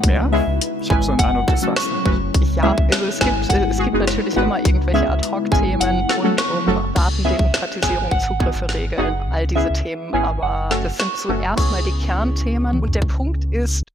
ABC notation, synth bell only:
X:1
M:4/4
L:1/16
Q:1/4=104
K:C#m
V:1 name="Synth bell"
z2 e z3 g z f3 z c'3 z | z2 e z3 g z f3 z3 f z | z2 e z3 g z f3 z c'3 z | z2 e z3 g z f3 z3 f z |
z2 e z3 g z f3 z c'3 z | c'12 z4 |]